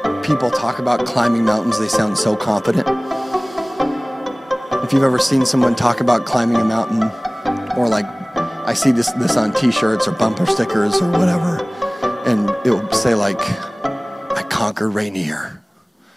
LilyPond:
<<
  \new Staff \with { instrumentName = "Harpsichord" } { \time 4/4 \key g \major \tempo 4 = 66 e''16 d''16 c''8 b'16 d''16 c''16 d''16 c''16 a'16 b'16 a'16 g'16 e'16 fis'16 e'16 | a'8 b'16 c''16 d''16 b'16 c''16 b'16 c''8 d''16 fis''16 d''8 e''16 fis''16 | g''16 fis''16 e''8 d''8 e''16 fis''16 e''16 c''16 d''16 c''16 b'16 g'16 a'16 g'16 | \key g \lydian a'8 b'16 cis''16 d''8 cis''16 b'16 cis''8 d''8 e''8 cis''8 | }
  \new Staff \with { instrumentName = "Harpsichord" } { \clef bass \time 4/4 \key g \major << { a1 | c'1 | b1 | \key g \lydian b2 a2 | } \\ { g,4 b,4 a,4 c4 | d4 b,4 a,4 fis,4 | g,4 e,4 d,4 fis,4 | g,4 b,4 a,4 cis4 | } >> }
>>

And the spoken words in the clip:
people talk about climbing mountains, they sound so confident. If you've ever seen someone talk about climbing a mountain or like I see this, this on t shirts or bumper stickers or whatever, and it will say, like, I conquered Rainier.